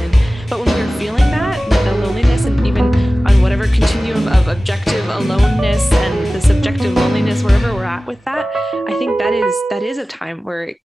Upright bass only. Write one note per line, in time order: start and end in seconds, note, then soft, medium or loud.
0.13 0.57 E2 medium
0.66 1.09 D#2 medium
1.18 1.62 E1 medium
1.71 2.14 G#1 medium
2.24 2.67 B1 medium
2.77 3.20 C#2 medium
3.28 3.57 B1 medium
3.63 3.78 B1 medium
3.81 4.25 D#2 medium
4.33 4.77 F#2 medium
4.86 5.30 A2 medium
5.39 5.83 B1 medium
5.91 6.35 D#2 medium
6.44 6.88 F#2 medium
6.97 7.40 G#2 medium
7.49 7.77 E1 medium